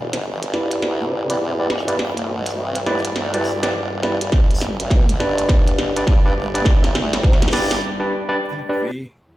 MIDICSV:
0, 0, Header, 1, 5, 480
1, 0, Start_track
1, 0, Key_signature, 1, "minor"
1, 0, Tempo, 582524
1, 1644, Time_signature, 4, 2, 24, 8
1, 7346, End_track
2, 0, Start_track
2, 0, Title_t, "Tine electric piano"
2, 0, Program_c, 0, 4
2, 441, Note_on_c, 0, 74, 82
2, 442, Note_on_c, 0, 67, 66
2, 443, Note_on_c, 0, 64, 73
2, 443, Note_on_c, 0, 71, 64
2, 1037, Note_off_c, 0, 64, 0
2, 1037, Note_off_c, 0, 67, 0
2, 1037, Note_off_c, 0, 71, 0
2, 1037, Note_off_c, 0, 74, 0
2, 1072, Note_on_c, 0, 64, 77
2, 1072, Note_on_c, 0, 67, 74
2, 1072, Note_on_c, 0, 71, 68
2, 1072, Note_on_c, 0, 74, 81
2, 1132, Note_off_c, 0, 67, 0
2, 1133, Note_off_c, 0, 64, 0
2, 1133, Note_off_c, 0, 71, 0
2, 1133, Note_off_c, 0, 74, 0
2, 1312, Note_on_c, 0, 71, 66
2, 1313, Note_on_c, 0, 64, 77
2, 1314, Note_on_c, 0, 74, 81
2, 1315, Note_on_c, 0, 67, 73
2, 1373, Note_off_c, 0, 64, 0
2, 1373, Note_off_c, 0, 71, 0
2, 1374, Note_off_c, 0, 67, 0
2, 1374, Note_off_c, 0, 74, 0
2, 1549, Note_on_c, 0, 67, 73
2, 1550, Note_on_c, 0, 71, 75
2, 1550, Note_on_c, 0, 74, 84
2, 1551, Note_on_c, 0, 64, 82
2, 1611, Note_off_c, 0, 67, 0
2, 1611, Note_off_c, 0, 71, 0
2, 1611, Note_off_c, 0, 74, 0
2, 1612, Note_off_c, 0, 64, 0
2, 2360, Note_on_c, 0, 71, 82
2, 2361, Note_on_c, 0, 64, 94
2, 2361, Note_on_c, 0, 67, 82
2, 2361, Note_on_c, 0, 74, 98
2, 2461, Note_off_c, 0, 64, 0
2, 2461, Note_off_c, 0, 67, 0
2, 2461, Note_off_c, 0, 71, 0
2, 2462, Note_off_c, 0, 74, 0
2, 2753, Note_on_c, 0, 67, 73
2, 2753, Note_on_c, 0, 71, 75
2, 2753, Note_on_c, 0, 74, 92
2, 2754, Note_on_c, 0, 64, 79
2, 2852, Note_off_c, 0, 67, 0
2, 2852, Note_off_c, 0, 71, 0
2, 2852, Note_off_c, 0, 74, 0
2, 2853, Note_off_c, 0, 64, 0
2, 2989, Note_on_c, 0, 67, 82
2, 2989, Note_on_c, 0, 74, 99
2, 2990, Note_on_c, 0, 64, 88
2, 2990, Note_on_c, 0, 71, 82
2, 3051, Note_off_c, 0, 64, 0
2, 3051, Note_off_c, 0, 67, 0
2, 3051, Note_off_c, 0, 71, 0
2, 3051, Note_off_c, 0, 74, 0
2, 3322, Note_on_c, 0, 64, 72
2, 3322, Note_on_c, 0, 67, 64
2, 3322, Note_on_c, 0, 71, 66
2, 3322, Note_on_c, 0, 74, 81
2, 3422, Note_off_c, 0, 64, 0
2, 3422, Note_off_c, 0, 67, 0
2, 3422, Note_off_c, 0, 71, 0
2, 3422, Note_off_c, 0, 74, 0
2, 4282, Note_on_c, 0, 74, 86
2, 4283, Note_on_c, 0, 67, 68
2, 4283, Note_on_c, 0, 71, 70
2, 4284, Note_on_c, 0, 62, 73
2, 4877, Note_off_c, 0, 67, 0
2, 4877, Note_off_c, 0, 71, 0
2, 4877, Note_off_c, 0, 74, 0
2, 4878, Note_off_c, 0, 62, 0
2, 4915, Note_on_c, 0, 62, 75
2, 4915, Note_on_c, 0, 71, 72
2, 4917, Note_on_c, 0, 67, 75
2, 4917, Note_on_c, 0, 74, 88
2, 4974, Note_off_c, 0, 62, 0
2, 4974, Note_off_c, 0, 71, 0
2, 4975, Note_off_c, 0, 67, 0
2, 4975, Note_off_c, 0, 74, 0
2, 5153, Note_on_c, 0, 67, 71
2, 5153, Note_on_c, 0, 74, 88
2, 5154, Note_on_c, 0, 71, 74
2, 5155, Note_on_c, 0, 62, 78
2, 5213, Note_off_c, 0, 67, 0
2, 5213, Note_off_c, 0, 71, 0
2, 5213, Note_off_c, 0, 74, 0
2, 5214, Note_off_c, 0, 62, 0
2, 5393, Note_on_c, 0, 62, 86
2, 5393, Note_on_c, 0, 67, 74
2, 5394, Note_on_c, 0, 71, 77
2, 5394, Note_on_c, 0, 74, 93
2, 5453, Note_off_c, 0, 62, 0
2, 5453, Note_off_c, 0, 67, 0
2, 5453, Note_off_c, 0, 74, 0
2, 5454, Note_off_c, 0, 71, 0
2, 6202, Note_on_c, 0, 62, 96
2, 6203, Note_on_c, 0, 67, 84
2, 6203, Note_on_c, 0, 71, 87
2, 6204, Note_on_c, 0, 74, 104
2, 6302, Note_off_c, 0, 62, 0
2, 6303, Note_off_c, 0, 67, 0
2, 6303, Note_off_c, 0, 71, 0
2, 6303, Note_off_c, 0, 74, 0
2, 6590, Note_on_c, 0, 62, 87
2, 6590, Note_on_c, 0, 71, 76
2, 6590, Note_on_c, 0, 74, 91
2, 6591, Note_on_c, 0, 67, 79
2, 6690, Note_off_c, 0, 62, 0
2, 6691, Note_off_c, 0, 67, 0
2, 6691, Note_off_c, 0, 71, 0
2, 6691, Note_off_c, 0, 74, 0
2, 6829, Note_on_c, 0, 74, 105
2, 6830, Note_on_c, 0, 62, 91
2, 6830, Note_on_c, 0, 67, 81
2, 6830, Note_on_c, 0, 71, 81
2, 6891, Note_off_c, 0, 67, 0
2, 6891, Note_off_c, 0, 71, 0
2, 6891, Note_off_c, 0, 74, 0
2, 6892, Note_off_c, 0, 62, 0
2, 7163, Note_on_c, 0, 62, 71
2, 7163, Note_on_c, 0, 67, 71
2, 7163, Note_on_c, 0, 71, 70
2, 7164, Note_on_c, 0, 74, 86
2, 7262, Note_off_c, 0, 67, 0
2, 7263, Note_off_c, 0, 62, 0
2, 7263, Note_off_c, 0, 71, 0
2, 7263, Note_off_c, 0, 74, 0
2, 7346, End_track
3, 0, Start_track
3, 0, Title_t, "Analog synth pad"
3, 0, Program_c, 1, 89
3, 0, Note_on_c, 1, 55, 80
3, 0, Note_on_c, 1, 64, 72
3, 0, Note_on_c, 1, 71, 72
3, 0, Note_on_c, 1, 74, 88
3, 3531, Note_off_c, 1, 64, 0
3, 3564, Note_on_c, 1, 62, 72
3, 5451, Note_off_c, 1, 74, 0
3, 5483, Note_on_c, 1, 76, 90
3, 6411, Note_off_c, 1, 55, 0
3, 6412, Note_off_c, 1, 71, 0
3, 6415, Note_off_c, 1, 62, 0
3, 6434, Note_off_c, 1, 76, 0
3, 7346, End_track
4, 0, Start_track
4, 0, Title_t, "Wobble bass"
4, 0, Program_c, 2, 39
4, 0, Note_on_c, 2, 28, 92
4, 89, Note_off_c, 2, 28, 0
4, 112, Note_on_c, 2, 31, 95
4, 428, Note_off_c, 2, 31, 0
4, 441, Note_on_c, 2, 28, 90
4, 668, Note_off_c, 2, 28, 0
4, 678, Note_on_c, 2, 38, 96
4, 907, Note_off_c, 2, 38, 0
4, 918, Note_on_c, 2, 33, 98
4, 1146, Note_off_c, 2, 33, 0
4, 1162, Note_on_c, 2, 40, 100
4, 1388, Note_off_c, 2, 40, 0
4, 1399, Note_on_c, 2, 28, 92
4, 1867, Note_off_c, 2, 28, 0
4, 1880, Note_on_c, 2, 35, 95
4, 2347, Note_off_c, 2, 35, 0
4, 2361, Note_on_c, 2, 28, 97
4, 2588, Note_off_c, 2, 28, 0
4, 2602, Note_on_c, 2, 38, 96
4, 2969, Note_off_c, 2, 38, 0
4, 2992, Note_on_c, 2, 28, 96
4, 3449, Note_off_c, 2, 28, 0
4, 3473, Note_on_c, 2, 28, 98
4, 3549, Note_off_c, 2, 28, 0
4, 3561, Note_on_c, 2, 31, 93
4, 3928, Note_off_c, 2, 31, 0
4, 3953, Note_on_c, 2, 35, 99
4, 4269, Note_off_c, 2, 35, 0
4, 4284, Note_on_c, 2, 31, 99
4, 4510, Note_off_c, 2, 31, 0
4, 4520, Note_on_c, 2, 28, 101
4, 4748, Note_off_c, 2, 28, 0
4, 4763, Note_on_c, 2, 35, 102
4, 4989, Note_off_c, 2, 35, 0
4, 5001, Note_on_c, 2, 43, 101
4, 5228, Note_off_c, 2, 43, 0
4, 5244, Note_on_c, 2, 31, 102
4, 5709, Note_off_c, 2, 31, 0
4, 5724, Note_on_c, 2, 38, 100
4, 6190, Note_off_c, 2, 38, 0
4, 6203, Note_on_c, 2, 31, 97
4, 6429, Note_off_c, 2, 31, 0
4, 7346, End_track
5, 0, Start_track
5, 0, Title_t, "Drums"
5, 109, Note_on_c, 9, 38, 43
5, 109, Note_on_c, 9, 42, 62
5, 191, Note_off_c, 9, 38, 0
5, 191, Note_off_c, 9, 42, 0
5, 351, Note_on_c, 9, 42, 54
5, 433, Note_off_c, 9, 42, 0
5, 442, Note_on_c, 9, 38, 52
5, 524, Note_off_c, 9, 38, 0
5, 588, Note_on_c, 9, 42, 65
5, 671, Note_off_c, 9, 42, 0
5, 679, Note_on_c, 9, 38, 51
5, 762, Note_off_c, 9, 38, 0
5, 1069, Note_on_c, 9, 42, 65
5, 1152, Note_off_c, 9, 42, 0
5, 1401, Note_on_c, 9, 38, 57
5, 1483, Note_off_c, 9, 38, 0
5, 1550, Note_on_c, 9, 42, 68
5, 1633, Note_off_c, 9, 42, 0
5, 1641, Note_on_c, 9, 38, 55
5, 1723, Note_off_c, 9, 38, 0
5, 1791, Note_on_c, 9, 42, 39
5, 1873, Note_off_c, 9, 42, 0
5, 2030, Note_on_c, 9, 42, 68
5, 2112, Note_off_c, 9, 42, 0
5, 2269, Note_on_c, 9, 42, 53
5, 2352, Note_off_c, 9, 42, 0
5, 2360, Note_on_c, 9, 38, 63
5, 2443, Note_off_c, 9, 38, 0
5, 2510, Note_on_c, 9, 42, 70
5, 2593, Note_off_c, 9, 42, 0
5, 2601, Note_on_c, 9, 38, 64
5, 2684, Note_off_c, 9, 38, 0
5, 2751, Note_on_c, 9, 42, 51
5, 2833, Note_off_c, 9, 42, 0
5, 2992, Note_on_c, 9, 38, 61
5, 2992, Note_on_c, 9, 42, 69
5, 3075, Note_off_c, 9, 38, 0
5, 3075, Note_off_c, 9, 42, 0
5, 3323, Note_on_c, 9, 38, 75
5, 3406, Note_off_c, 9, 38, 0
5, 3471, Note_on_c, 9, 42, 73
5, 3554, Note_off_c, 9, 42, 0
5, 3561, Note_on_c, 9, 36, 95
5, 3561, Note_on_c, 9, 38, 74
5, 3643, Note_off_c, 9, 36, 0
5, 3643, Note_off_c, 9, 38, 0
5, 3713, Note_on_c, 9, 42, 37
5, 3796, Note_off_c, 9, 42, 0
5, 3803, Note_on_c, 9, 38, 77
5, 3885, Note_off_c, 9, 38, 0
5, 3954, Note_on_c, 9, 42, 66
5, 4037, Note_off_c, 9, 42, 0
5, 4041, Note_on_c, 9, 36, 91
5, 4046, Note_on_c, 9, 38, 76
5, 4124, Note_off_c, 9, 36, 0
5, 4128, Note_off_c, 9, 38, 0
5, 4196, Note_on_c, 9, 42, 55
5, 4279, Note_off_c, 9, 42, 0
5, 4287, Note_on_c, 9, 38, 84
5, 4370, Note_off_c, 9, 38, 0
5, 4436, Note_on_c, 9, 42, 66
5, 4518, Note_off_c, 9, 42, 0
5, 4522, Note_on_c, 9, 36, 96
5, 4526, Note_on_c, 9, 38, 81
5, 4604, Note_off_c, 9, 36, 0
5, 4608, Note_off_c, 9, 38, 0
5, 4676, Note_on_c, 9, 42, 53
5, 4759, Note_off_c, 9, 42, 0
5, 4767, Note_on_c, 9, 38, 80
5, 4849, Note_off_c, 9, 38, 0
5, 4915, Note_on_c, 9, 42, 67
5, 4997, Note_off_c, 9, 42, 0
5, 5001, Note_on_c, 9, 36, 99
5, 5006, Note_on_c, 9, 38, 86
5, 5084, Note_off_c, 9, 36, 0
5, 5089, Note_off_c, 9, 38, 0
5, 5398, Note_on_c, 9, 42, 66
5, 5480, Note_off_c, 9, 42, 0
5, 5481, Note_on_c, 9, 36, 93
5, 5486, Note_on_c, 9, 38, 91
5, 5563, Note_off_c, 9, 36, 0
5, 5569, Note_off_c, 9, 38, 0
5, 5636, Note_on_c, 9, 38, 80
5, 5636, Note_on_c, 9, 42, 38
5, 5719, Note_off_c, 9, 38, 0
5, 5719, Note_off_c, 9, 42, 0
5, 5727, Note_on_c, 9, 38, 95
5, 5810, Note_off_c, 9, 38, 0
5, 5877, Note_on_c, 9, 38, 81
5, 5877, Note_on_c, 9, 42, 62
5, 5960, Note_off_c, 9, 38, 0
5, 5960, Note_off_c, 9, 42, 0
5, 5961, Note_on_c, 9, 36, 97
5, 5968, Note_on_c, 9, 38, 44
5, 6042, Note_off_c, 9, 38, 0
5, 6042, Note_on_c, 9, 38, 56
5, 6043, Note_off_c, 9, 36, 0
5, 6116, Note_off_c, 9, 38, 0
5, 6116, Note_on_c, 9, 38, 86
5, 6116, Note_on_c, 9, 42, 51
5, 6162, Note_off_c, 9, 38, 0
5, 6162, Note_on_c, 9, 38, 78
5, 6199, Note_off_c, 9, 42, 0
5, 6204, Note_off_c, 9, 38, 0
5, 6204, Note_on_c, 9, 38, 98
5, 6286, Note_off_c, 9, 38, 0
5, 6353, Note_on_c, 9, 38, 87
5, 6353, Note_on_c, 9, 42, 66
5, 6436, Note_off_c, 9, 38, 0
5, 6436, Note_off_c, 9, 42, 0
5, 7346, End_track
0, 0, End_of_file